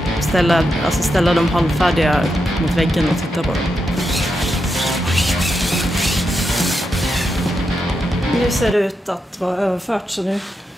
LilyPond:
<<
  \new Staff \with { instrumentName = "String section" } { \time 4/4 \key f \major \tempo 4 = 138 << { <d a f' a'>1 | c'1~ | c'1 | g'1~ |
g'1 | } \\ { f1~ | f1~ | f1~ | f1~ |
f1 | } >> }
  \new Staff \with { instrumentName = "Distorted electric guitar" } { \clef bass \time 4/4 \key f \major a,16 d,16 d,16 d,16 d,16 d,16 d,8 d,16 d,16 d,16 a,8 d,16 d,16 d,16 | f,16 f,16 f,16 f,16 f,16 f,16 g,16 f,16 f,16 f,16 f,16 bes,16 f,16 r8 f,16 | c16 f,16 f,16 f,16 f,16 f,16 f,8 f,16 f,16 f,16 c8 f,16 f,16 f,16 | f,16 f,16 f,16 f,16 f,16 f,16 g,16 f,16 f,16 f,16 f,16 bes,16 f,16 r8 f,16 |
c16 f,16 f,16 f,16 f,16 f,16 f,8 f,16 f,16 f,16 c8 f,16 f,16 f,16 | }
  \new Staff \with { instrumentName = "Distorted electric guitar" } { \clef bass \time 4/4 \key f \major a,16 d,16 d,16 d,16 d,16 d,16 d,8 d,16 d,16 d,16 a,8 d,16 d,16 d,16 | f,16 f,16 f,16 f,16 f,16 f,16 g,16 f,16 f,16 f,16 f,16 bes,16 f,16 r8 f,16 | c16 f,16 f,16 f,16 f,16 f,16 f,8 f,16 f,16 f,16 c8 f,16 f,16 f,16 | f,16 f,16 f,16 f,16 f,16 f,16 g,16 f,16 f,16 f,16 f,16 bes,16 f,16 r8 f,16 |
c16 f,16 f,16 f,16 f,16 f,16 f,8 f,16 f,16 f,16 c8 f,16 f,16 f,16 | }
  \new Staff \with { instrumentName = "Picked electric bass" } { \clef bass \time 4/4 \key f \major a,,16 d,,16 d,,16 d,,16 d,,16 d,,16 d,,8 d,,16 d,,16 d,,16 a,,8 d,,16 d,,16 d,,16 | f,,16 f,,16 f,,16 f,,16 f,,16 f,,16 g,,16 f,,16 f,,16 f,,16 f,,16 bes,,16 f,,16 r8 f,,16 | c,16 f,,16 f,,16 f,,16 f,,16 f,,16 f,,8 f,,16 f,,16 f,,16 c,8 f,,16 f,,16 f,,16 | f,,16 f,,16 f,,16 f,,16 f,,16 f,,16 g,,16 f,,16 f,,16 f,,16 f,,16 bes,,16 f,,16 r8 f,,16 |
c,16 f,,16 f,,16 f,,16 f,,16 f,,16 f,,8 f,,16 f,,16 f,,16 c,8 f,,16 f,,16 f,,16 | }
  \new DrumStaff \with { instrumentName = "Drums" } \drummode { \time 4/4 <cymc bd>16 bd16 bd16 bd16 <cymc sn>16 bd16 bd8 <cymc bd>16 bd16 bd16 bd16 <cymc sn>16 bd16 bd16 bd16 | <cymc bd>16 bd16 bd16 bd16 <cymc sn>16 bd16 bd16 bd16 <cymc bd>16 bd16 bd16 bd16 <cymc sn>8. bd16 | <cymc bd>16 bd16 bd16 bd16 <cymc sn>16 bd16 bd8 <cymc bd>16 bd16 bd8 sn8 toml16 tomfh16 | <cymc bd>16 bd16 bd16 bd16 <cymc sn>16 bd16 bd16 bd16 <cymc bd>16 bd16 bd16 bd16 <cymc sn>8. bd16 |
<cymc bd>16 bd16 bd16 bd16 <cymc sn>16 bd16 bd8 <cymc bd>16 bd16 bd16 bd16 <cymc sn>16 bd16 bd16 bd16 | }
>>